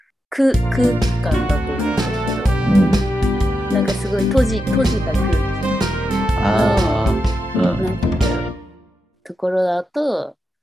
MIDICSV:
0, 0, Header, 1, 8, 480
1, 0, Start_track
1, 0, Key_signature, -2, "major"
1, 0, Tempo, 478088
1, 547, Time_signature, 4, 2, 24, 8
1, 10165, End_track
2, 0, Start_track
2, 0, Title_t, "String section"
2, 0, Program_c, 0, 48
2, 540, Note_on_c, 0, 82, 73
2, 541, Note_on_c, 0, 77, 57
2, 544, Note_on_c, 0, 74, 59
2, 548, Note_on_c, 0, 70, 62
2, 1494, Note_off_c, 0, 82, 0
2, 1495, Note_off_c, 0, 77, 0
2, 1498, Note_off_c, 0, 70, 0
2, 1507, Note_on_c, 0, 78, 55
2, 1509, Note_on_c, 0, 72, 63
2, 1513, Note_on_c, 0, 81, 75
2, 2458, Note_off_c, 0, 78, 0
2, 2459, Note_off_c, 0, 72, 0
2, 2459, Note_on_c, 0, 83, 75
2, 2461, Note_off_c, 0, 81, 0
2, 2463, Note_on_c, 0, 79, 63
2, 2466, Note_on_c, 0, 71, 64
2, 4352, Note_off_c, 0, 74, 0
2, 4368, Note_off_c, 0, 83, 0
2, 4371, Note_off_c, 0, 71, 0
2, 4378, Note_on_c, 0, 75, 63
2, 4381, Note_on_c, 0, 84, 75
2, 4384, Note_on_c, 0, 72, 67
2, 6274, Note_off_c, 0, 79, 0
2, 6289, Note_off_c, 0, 75, 0
2, 6291, Note_off_c, 0, 84, 0
2, 6308, Note_on_c, 0, 81, 61
2, 6312, Note_on_c, 0, 77, 65
2, 6312, Note_on_c, 0, 84, 76
2, 8193, Note_off_c, 0, 72, 0
2, 8213, Note_off_c, 0, 81, 0
2, 8214, Note_off_c, 0, 84, 0
2, 8215, Note_off_c, 0, 77, 0
2, 8233, Note_on_c, 0, 62, 57
2, 8234, Note_on_c, 0, 65, 57
2, 8236, Note_on_c, 0, 74, 69
2, 8238, Note_on_c, 0, 70, 55
2, 8511, Note_off_c, 0, 62, 0
2, 8511, Note_off_c, 0, 65, 0
2, 8512, Note_off_c, 0, 74, 0
2, 8514, Note_off_c, 0, 70, 0
2, 10165, End_track
3, 0, Start_track
3, 0, Title_t, "Trumpet"
3, 0, Program_c, 1, 56
3, 1334, Note_on_c, 1, 66, 80
3, 1815, Note_on_c, 1, 70, 86
3, 1830, Note_off_c, 1, 66, 0
3, 2006, Note_on_c, 1, 69, 81
3, 2021, Note_off_c, 1, 70, 0
3, 2473, Note_off_c, 1, 69, 0
3, 2479, Note_on_c, 1, 67, 87
3, 2921, Note_off_c, 1, 67, 0
3, 2967, Note_on_c, 1, 67, 76
3, 4178, Note_off_c, 1, 67, 0
3, 5168, Note_on_c, 1, 67, 78
3, 5617, Note_off_c, 1, 67, 0
3, 5650, Note_on_c, 1, 72, 91
3, 5833, Note_on_c, 1, 70, 82
3, 5848, Note_off_c, 1, 72, 0
3, 6122, Note_on_c, 1, 69, 93
3, 6137, Note_off_c, 1, 70, 0
3, 7750, Note_off_c, 1, 69, 0
3, 8225, Note_on_c, 1, 70, 70
3, 8507, Note_off_c, 1, 70, 0
3, 10165, End_track
4, 0, Start_track
4, 0, Title_t, "Tine electric piano"
4, 0, Program_c, 2, 4
4, 549, Note_on_c, 2, 46, 61
4, 837, Note_on_c, 2, 58, 75
4, 844, Note_on_c, 2, 62, 70
4, 846, Note_on_c, 2, 65, 67
4, 848, Note_on_c, 2, 74, 86
4, 948, Note_off_c, 2, 58, 0
4, 952, Note_off_c, 2, 62, 0
4, 953, Note_off_c, 2, 65, 0
4, 954, Note_off_c, 2, 74, 0
4, 1286, Note_off_c, 2, 46, 0
4, 1318, Note_on_c, 2, 58, 64
4, 1323, Note_on_c, 2, 62, 57
4, 1325, Note_on_c, 2, 65, 56
4, 1333, Note_on_c, 2, 74, 68
4, 1429, Note_off_c, 2, 58, 0
4, 1431, Note_off_c, 2, 62, 0
4, 1432, Note_off_c, 2, 65, 0
4, 1436, Note_off_c, 2, 74, 0
4, 1505, Note_on_c, 2, 50, 53
4, 1795, Note_on_c, 2, 57, 64
4, 1803, Note_on_c, 2, 62, 61
4, 1808, Note_on_c, 2, 66, 56
4, 1809, Note_on_c, 2, 72, 66
4, 1908, Note_off_c, 2, 57, 0
4, 1912, Note_off_c, 2, 62, 0
4, 1914, Note_off_c, 2, 66, 0
4, 1914, Note_off_c, 2, 72, 0
4, 2245, Note_off_c, 2, 50, 0
4, 2279, Note_on_c, 2, 57, 63
4, 2286, Note_on_c, 2, 62, 60
4, 2293, Note_on_c, 2, 66, 60
4, 2293, Note_on_c, 2, 74, 67
4, 2390, Note_off_c, 2, 57, 0
4, 2393, Note_off_c, 2, 62, 0
4, 2397, Note_off_c, 2, 66, 0
4, 2397, Note_off_c, 2, 74, 0
4, 2473, Note_on_c, 2, 47, 50
4, 2762, Note_on_c, 2, 55, 64
4, 2768, Note_on_c, 2, 59, 58
4, 2769, Note_on_c, 2, 62, 60
4, 2774, Note_on_c, 2, 71, 68
4, 2872, Note_off_c, 2, 55, 0
4, 2874, Note_off_c, 2, 59, 0
4, 2875, Note_off_c, 2, 62, 0
4, 2878, Note_off_c, 2, 71, 0
4, 3210, Note_off_c, 2, 47, 0
4, 3233, Note_on_c, 2, 55, 64
4, 3235, Note_on_c, 2, 59, 56
4, 3241, Note_on_c, 2, 62, 56
4, 3241, Note_on_c, 2, 65, 67
4, 3348, Note_off_c, 2, 55, 0
4, 3349, Note_off_c, 2, 59, 0
4, 3351, Note_off_c, 2, 62, 0
4, 3352, Note_off_c, 2, 65, 0
4, 3721, Note_on_c, 2, 55, 77
4, 3725, Note_on_c, 2, 59, 68
4, 3733, Note_on_c, 2, 62, 71
4, 3740, Note_on_c, 2, 71, 85
4, 3832, Note_off_c, 2, 55, 0
4, 3834, Note_off_c, 2, 59, 0
4, 3838, Note_off_c, 2, 62, 0
4, 3842, Note_off_c, 2, 71, 0
4, 4197, Note_on_c, 2, 55, 80
4, 4203, Note_on_c, 2, 59, 68
4, 4208, Note_on_c, 2, 62, 69
4, 4211, Note_on_c, 2, 67, 84
4, 4311, Note_off_c, 2, 55, 0
4, 4314, Note_off_c, 2, 59, 0
4, 4316, Note_off_c, 2, 62, 0
4, 4318, Note_off_c, 2, 67, 0
4, 4384, Note_on_c, 2, 48, 66
4, 4682, Note_on_c, 2, 60, 72
4, 4683, Note_on_c, 2, 55, 80
4, 4693, Note_on_c, 2, 63, 71
4, 4694, Note_on_c, 2, 72, 84
4, 4794, Note_off_c, 2, 55, 0
4, 4794, Note_off_c, 2, 60, 0
4, 4799, Note_off_c, 2, 63, 0
4, 4800, Note_off_c, 2, 72, 0
4, 5127, Note_off_c, 2, 48, 0
4, 5164, Note_on_c, 2, 55, 63
4, 5167, Note_on_c, 2, 60, 60
4, 5173, Note_on_c, 2, 63, 58
4, 5178, Note_on_c, 2, 72, 72
4, 5275, Note_off_c, 2, 55, 0
4, 5277, Note_off_c, 2, 60, 0
4, 5280, Note_off_c, 2, 63, 0
4, 5282, Note_off_c, 2, 72, 0
4, 5646, Note_on_c, 2, 55, 63
4, 5648, Note_on_c, 2, 60, 63
4, 5650, Note_on_c, 2, 63, 59
4, 5657, Note_on_c, 2, 72, 73
4, 5756, Note_off_c, 2, 55, 0
4, 5757, Note_off_c, 2, 60, 0
4, 5759, Note_off_c, 2, 63, 0
4, 5762, Note_off_c, 2, 72, 0
4, 6124, Note_on_c, 2, 55, 65
4, 6129, Note_on_c, 2, 60, 59
4, 6134, Note_on_c, 2, 63, 56
4, 6138, Note_on_c, 2, 69, 73
4, 6236, Note_off_c, 2, 55, 0
4, 6239, Note_off_c, 2, 60, 0
4, 6241, Note_off_c, 2, 63, 0
4, 6243, Note_off_c, 2, 69, 0
4, 6605, Note_on_c, 2, 57, 64
4, 6608, Note_on_c, 2, 60, 61
4, 6612, Note_on_c, 2, 65, 57
4, 6616, Note_on_c, 2, 72, 70
4, 6716, Note_off_c, 2, 57, 0
4, 6718, Note_off_c, 2, 60, 0
4, 6720, Note_off_c, 2, 65, 0
4, 6722, Note_off_c, 2, 72, 0
4, 7082, Note_on_c, 2, 57, 73
4, 7090, Note_on_c, 2, 60, 67
4, 7092, Note_on_c, 2, 65, 66
4, 7097, Note_on_c, 2, 67, 86
4, 7195, Note_off_c, 2, 57, 0
4, 7199, Note_off_c, 2, 60, 0
4, 7200, Note_off_c, 2, 65, 0
4, 7203, Note_off_c, 2, 67, 0
4, 7576, Note_on_c, 2, 57, 76
4, 7579, Note_on_c, 2, 60, 68
4, 7585, Note_on_c, 2, 65, 66
4, 7589, Note_on_c, 2, 69, 82
4, 7682, Note_off_c, 2, 57, 0
4, 7684, Note_off_c, 2, 60, 0
4, 7686, Note_off_c, 2, 65, 0
4, 7689, Note_off_c, 2, 69, 0
4, 8057, Note_on_c, 2, 57, 75
4, 8061, Note_on_c, 2, 60, 66
4, 8064, Note_on_c, 2, 65, 70
4, 8071, Note_on_c, 2, 75, 77
4, 8163, Note_off_c, 2, 57, 0
4, 8164, Note_off_c, 2, 60, 0
4, 8166, Note_off_c, 2, 65, 0
4, 8170, Note_off_c, 2, 75, 0
4, 8247, Note_on_c, 2, 62, 58
4, 8249, Note_on_c, 2, 65, 63
4, 8252, Note_on_c, 2, 74, 75
4, 8254, Note_on_c, 2, 34, 67
4, 8254, Note_on_c, 2, 58, 66
4, 8518, Note_off_c, 2, 62, 0
4, 8519, Note_off_c, 2, 65, 0
4, 8521, Note_off_c, 2, 74, 0
4, 8522, Note_off_c, 2, 34, 0
4, 8522, Note_off_c, 2, 58, 0
4, 10165, End_track
5, 0, Start_track
5, 0, Title_t, "Horn section"
5, 0, Program_c, 3, 61
5, 1330, Note_on_c, 3, 54, 75
5, 1330, Note_on_c, 3, 66, 81
5, 1331, Note_on_c, 3, 60, 63
5, 1336, Note_on_c, 3, 57, 57
5, 1774, Note_off_c, 3, 54, 0
5, 1774, Note_off_c, 3, 66, 0
5, 1797, Note_on_c, 3, 58, 79
5, 1797, Note_on_c, 3, 70, 85
5, 1978, Note_off_c, 3, 57, 0
5, 1978, Note_on_c, 3, 57, 90
5, 1978, Note_on_c, 3, 69, 97
5, 1983, Note_off_c, 3, 58, 0
5, 1983, Note_off_c, 3, 70, 0
5, 1985, Note_off_c, 3, 60, 0
5, 1997, Note_on_c, 3, 60, 65
5, 1999, Note_on_c, 3, 66, 70
5, 2430, Note_off_c, 3, 57, 0
5, 2430, Note_off_c, 3, 69, 0
5, 2439, Note_off_c, 3, 60, 0
5, 2441, Note_off_c, 3, 66, 0
5, 2457, Note_on_c, 3, 55, 79
5, 2457, Note_on_c, 3, 67, 86
5, 2485, Note_on_c, 3, 62, 63
5, 2486, Note_on_c, 3, 59, 58
5, 2919, Note_off_c, 3, 55, 0
5, 2919, Note_off_c, 3, 67, 0
5, 2931, Note_on_c, 3, 55, 71
5, 2931, Note_on_c, 3, 67, 77
5, 2947, Note_off_c, 3, 62, 0
5, 2949, Note_off_c, 3, 59, 0
5, 2959, Note_on_c, 3, 62, 55
5, 2961, Note_on_c, 3, 59, 56
5, 4160, Note_off_c, 3, 55, 0
5, 4160, Note_off_c, 3, 67, 0
5, 4175, Note_off_c, 3, 59, 0
5, 4175, Note_off_c, 3, 62, 0
5, 5186, Note_on_c, 3, 63, 64
5, 5189, Note_on_c, 3, 60, 61
5, 5200, Note_on_c, 3, 55, 75
5, 5200, Note_on_c, 3, 67, 82
5, 5634, Note_off_c, 3, 55, 0
5, 5634, Note_off_c, 3, 67, 0
5, 5669, Note_off_c, 3, 60, 0
5, 5669, Note_on_c, 3, 60, 73
5, 5669, Note_on_c, 3, 72, 80
5, 5831, Note_off_c, 3, 60, 0
5, 5831, Note_off_c, 3, 72, 0
5, 5842, Note_on_c, 3, 58, 83
5, 5842, Note_on_c, 3, 70, 90
5, 6100, Note_off_c, 3, 63, 0
5, 6116, Note_off_c, 3, 58, 0
5, 6116, Note_off_c, 3, 70, 0
5, 6150, Note_on_c, 3, 57, 82
5, 6150, Note_on_c, 3, 69, 89
5, 6152, Note_on_c, 3, 60, 61
5, 6153, Note_on_c, 3, 65, 58
5, 7725, Note_off_c, 3, 60, 0
5, 7725, Note_off_c, 3, 65, 0
5, 7764, Note_off_c, 3, 57, 0
5, 7764, Note_off_c, 3, 69, 0
5, 8246, Note_on_c, 3, 58, 66
5, 8246, Note_on_c, 3, 70, 72
5, 8518, Note_off_c, 3, 58, 0
5, 8518, Note_off_c, 3, 70, 0
5, 10165, End_track
6, 0, Start_track
6, 0, Title_t, "Tonewheel organ"
6, 0, Program_c, 4, 16
6, 538, Note_on_c, 4, 50, 67
6, 539, Note_on_c, 4, 53, 62
6, 539, Note_on_c, 4, 58, 63
6, 542, Note_on_c, 4, 65, 75
6, 1483, Note_off_c, 4, 50, 0
6, 1484, Note_off_c, 4, 53, 0
6, 1484, Note_off_c, 4, 58, 0
6, 1485, Note_off_c, 4, 65, 0
6, 1518, Note_on_c, 4, 57, 52
6, 1519, Note_on_c, 4, 50, 59
6, 1520, Note_on_c, 4, 60, 52
6, 1524, Note_on_c, 4, 65, 50
6, 1576, Note_on_c, 4, 66, 66
6, 1587, Note_off_c, 4, 65, 0
6, 2455, Note_off_c, 4, 50, 0
6, 2455, Note_off_c, 4, 57, 0
6, 2455, Note_off_c, 4, 60, 0
6, 2481, Note_on_c, 4, 50, 58
6, 2481, Note_on_c, 4, 59, 51
6, 2481, Note_on_c, 4, 67, 60
6, 2484, Note_off_c, 4, 66, 0
6, 2485, Note_on_c, 4, 55, 53
6, 4360, Note_off_c, 4, 50, 0
6, 4360, Note_off_c, 4, 59, 0
6, 4360, Note_off_c, 4, 67, 0
6, 4362, Note_off_c, 4, 55, 0
6, 4405, Note_on_c, 4, 55, 61
6, 4406, Note_on_c, 4, 67, 75
6, 4408, Note_on_c, 4, 60, 65
6, 4413, Note_on_c, 4, 51, 70
6, 6283, Note_off_c, 4, 55, 0
6, 6284, Note_off_c, 4, 67, 0
6, 6285, Note_off_c, 4, 60, 0
6, 6288, Note_off_c, 4, 51, 0
6, 6320, Note_on_c, 4, 57, 51
6, 6326, Note_on_c, 4, 53, 59
6, 6328, Note_on_c, 4, 60, 53
6, 6328, Note_on_c, 4, 69, 65
6, 8199, Note_off_c, 4, 57, 0
6, 8202, Note_off_c, 4, 53, 0
6, 8203, Note_off_c, 4, 60, 0
6, 8203, Note_off_c, 4, 69, 0
6, 8238, Note_on_c, 4, 58, 66
6, 8238, Note_on_c, 4, 70, 77
6, 8239, Note_on_c, 4, 62, 63
6, 8242, Note_on_c, 4, 53, 70
6, 8513, Note_off_c, 4, 70, 0
6, 8514, Note_off_c, 4, 58, 0
6, 8514, Note_off_c, 4, 62, 0
6, 8516, Note_off_c, 4, 53, 0
6, 10165, End_track
7, 0, Start_track
7, 0, Title_t, "Fingered electric bass"
7, 0, Program_c, 5, 33
7, 542, Note_on_c, 5, 34, 79
7, 797, Note_off_c, 5, 34, 0
7, 829, Note_on_c, 5, 33, 77
7, 990, Note_off_c, 5, 33, 0
7, 1025, Note_on_c, 5, 34, 83
7, 1434, Note_off_c, 5, 34, 0
7, 1498, Note_on_c, 5, 38, 91
7, 1910, Note_off_c, 5, 38, 0
7, 1981, Note_on_c, 5, 34, 79
7, 2392, Note_off_c, 5, 34, 0
7, 2463, Note_on_c, 5, 35, 85
7, 2719, Note_off_c, 5, 35, 0
7, 2760, Note_on_c, 5, 38, 75
7, 2918, Note_off_c, 5, 38, 0
7, 2953, Note_on_c, 5, 35, 78
7, 3360, Note_off_c, 5, 35, 0
7, 3419, Note_on_c, 5, 38, 76
7, 3832, Note_off_c, 5, 38, 0
7, 3906, Note_on_c, 5, 35, 78
7, 4317, Note_off_c, 5, 35, 0
7, 4390, Note_on_c, 5, 36, 84
7, 4644, Note_off_c, 5, 36, 0
7, 4691, Note_on_c, 5, 34, 69
7, 4846, Note_off_c, 5, 34, 0
7, 4876, Note_on_c, 5, 33, 75
7, 5283, Note_off_c, 5, 33, 0
7, 5348, Note_on_c, 5, 31, 83
7, 5759, Note_off_c, 5, 31, 0
7, 5837, Note_on_c, 5, 28, 76
7, 6245, Note_off_c, 5, 28, 0
7, 6312, Note_on_c, 5, 29, 90
7, 6567, Note_off_c, 5, 29, 0
7, 6616, Note_on_c, 5, 36, 74
7, 6770, Note_off_c, 5, 36, 0
7, 6800, Note_on_c, 5, 38, 78
7, 7273, Note_off_c, 5, 38, 0
7, 7273, Note_on_c, 5, 36, 73
7, 7682, Note_off_c, 5, 36, 0
7, 7759, Note_on_c, 5, 33, 76
7, 8010, Note_off_c, 5, 33, 0
7, 8056, Note_on_c, 5, 29, 70
7, 8210, Note_off_c, 5, 29, 0
7, 8237, Note_on_c, 5, 34, 76
7, 8513, Note_off_c, 5, 34, 0
7, 10165, End_track
8, 0, Start_track
8, 0, Title_t, "Drums"
8, 541, Note_on_c, 9, 42, 80
8, 545, Note_on_c, 9, 36, 87
8, 641, Note_off_c, 9, 42, 0
8, 645, Note_off_c, 9, 36, 0
8, 837, Note_on_c, 9, 42, 61
8, 938, Note_off_c, 9, 42, 0
8, 1020, Note_on_c, 9, 38, 96
8, 1020, Note_on_c, 9, 42, 72
8, 1029, Note_on_c, 9, 36, 78
8, 1120, Note_off_c, 9, 38, 0
8, 1120, Note_off_c, 9, 42, 0
8, 1129, Note_off_c, 9, 36, 0
8, 1318, Note_on_c, 9, 36, 78
8, 1323, Note_on_c, 9, 42, 64
8, 1418, Note_off_c, 9, 36, 0
8, 1423, Note_off_c, 9, 42, 0
8, 1498, Note_on_c, 9, 42, 65
8, 1502, Note_on_c, 9, 36, 89
8, 1598, Note_off_c, 9, 42, 0
8, 1602, Note_off_c, 9, 36, 0
8, 1800, Note_on_c, 9, 42, 50
8, 1900, Note_off_c, 9, 42, 0
8, 1980, Note_on_c, 9, 42, 70
8, 1985, Note_on_c, 9, 38, 99
8, 2080, Note_off_c, 9, 42, 0
8, 2085, Note_off_c, 9, 38, 0
8, 2133, Note_on_c, 9, 38, 30
8, 2233, Note_off_c, 9, 38, 0
8, 2281, Note_on_c, 9, 42, 61
8, 2288, Note_on_c, 9, 38, 30
8, 2382, Note_off_c, 9, 42, 0
8, 2388, Note_off_c, 9, 38, 0
8, 2462, Note_on_c, 9, 42, 78
8, 2466, Note_on_c, 9, 36, 86
8, 2563, Note_off_c, 9, 42, 0
8, 2566, Note_off_c, 9, 36, 0
8, 2760, Note_on_c, 9, 42, 64
8, 2860, Note_off_c, 9, 42, 0
8, 2941, Note_on_c, 9, 38, 93
8, 2941, Note_on_c, 9, 42, 72
8, 2951, Note_on_c, 9, 36, 81
8, 3041, Note_off_c, 9, 38, 0
8, 3041, Note_off_c, 9, 42, 0
8, 3052, Note_off_c, 9, 36, 0
8, 3236, Note_on_c, 9, 42, 63
8, 3238, Note_on_c, 9, 36, 80
8, 3337, Note_off_c, 9, 42, 0
8, 3339, Note_off_c, 9, 36, 0
8, 3416, Note_on_c, 9, 42, 65
8, 3423, Note_on_c, 9, 36, 86
8, 3517, Note_off_c, 9, 42, 0
8, 3523, Note_off_c, 9, 36, 0
8, 3717, Note_on_c, 9, 42, 52
8, 3818, Note_off_c, 9, 42, 0
8, 3891, Note_on_c, 9, 42, 68
8, 3896, Note_on_c, 9, 38, 102
8, 3991, Note_off_c, 9, 42, 0
8, 3996, Note_off_c, 9, 38, 0
8, 4053, Note_on_c, 9, 38, 31
8, 4153, Note_off_c, 9, 38, 0
8, 4202, Note_on_c, 9, 42, 59
8, 4208, Note_on_c, 9, 38, 31
8, 4302, Note_off_c, 9, 42, 0
8, 4308, Note_off_c, 9, 38, 0
8, 4390, Note_on_c, 9, 42, 76
8, 4391, Note_on_c, 9, 36, 89
8, 4490, Note_off_c, 9, 42, 0
8, 4491, Note_off_c, 9, 36, 0
8, 4686, Note_on_c, 9, 42, 64
8, 4786, Note_off_c, 9, 42, 0
8, 4863, Note_on_c, 9, 38, 93
8, 4863, Note_on_c, 9, 42, 77
8, 4874, Note_on_c, 9, 36, 79
8, 4964, Note_off_c, 9, 38, 0
8, 4964, Note_off_c, 9, 42, 0
8, 4975, Note_off_c, 9, 36, 0
8, 5163, Note_on_c, 9, 36, 74
8, 5169, Note_on_c, 9, 42, 59
8, 5263, Note_off_c, 9, 36, 0
8, 5270, Note_off_c, 9, 42, 0
8, 5348, Note_on_c, 9, 42, 66
8, 5349, Note_on_c, 9, 36, 89
8, 5449, Note_off_c, 9, 36, 0
8, 5449, Note_off_c, 9, 42, 0
8, 5646, Note_on_c, 9, 42, 51
8, 5747, Note_off_c, 9, 42, 0
8, 5827, Note_on_c, 9, 42, 71
8, 5832, Note_on_c, 9, 38, 96
8, 5927, Note_off_c, 9, 42, 0
8, 5932, Note_off_c, 9, 38, 0
8, 6130, Note_on_c, 9, 42, 59
8, 6136, Note_on_c, 9, 38, 33
8, 6230, Note_off_c, 9, 42, 0
8, 6236, Note_off_c, 9, 38, 0
8, 6313, Note_on_c, 9, 42, 76
8, 6315, Note_on_c, 9, 36, 90
8, 6414, Note_off_c, 9, 42, 0
8, 6415, Note_off_c, 9, 36, 0
8, 6612, Note_on_c, 9, 42, 68
8, 6712, Note_off_c, 9, 42, 0
8, 6799, Note_on_c, 9, 38, 94
8, 6799, Note_on_c, 9, 42, 74
8, 6801, Note_on_c, 9, 36, 74
8, 6899, Note_off_c, 9, 38, 0
8, 6899, Note_off_c, 9, 42, 0
8, 6901, Note_off_c, 9, 36, 0
8, 7089, Note_on_c, 9, 36, 76
8, 7095, Note_on_c, 9, 42, 59
8, 7189, Note_off_c, 9, 36, 0
8, 7196, Note_off_c, 9, 42, 0
8, 7273, Note_on_c, 9, 36, 86
8, 7278, Note_on_c, 9, 38, 46
8, 7374, Note_off_c, 9, 36, 0
8, 7378, Note_off_c, 9, 38, 0
8, 7666, Note_on_c, 9, 48, 52
8, 7766, Note_off_c, 9, 48, 0
8, 7904, Note_on_c, 9, 45, 63
8, 8004, Note_off_c, 9, 45, 0
8, 8059, Note_on_c, 9, 43, 83
8, 8153, Note_off_c, 9, 43, 0
8, 8153, Note_on_c, 9, 43, 74
8, 8240, Note_on_c, 9, 36, 84
8, 8243, Note_on_c, 9, 38, 83
8, 8243, Note_on_c, 9, 55, 72
8, 8253, Note_off_c, 9, 43, 0
8, 8340, Note_off_c, 9, 36, 0
8, 8343, Note_off_c, 9, 38, 0
8, 8343, Note_off_c, 9, 55, 0
8, 10165, End_track
0, 0, End_of_file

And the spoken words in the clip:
空空気感だと思うんだけど、うん。なんかすごい閉じ閉じた空気。ああ、うん。なんて言うんだろう。ところだと、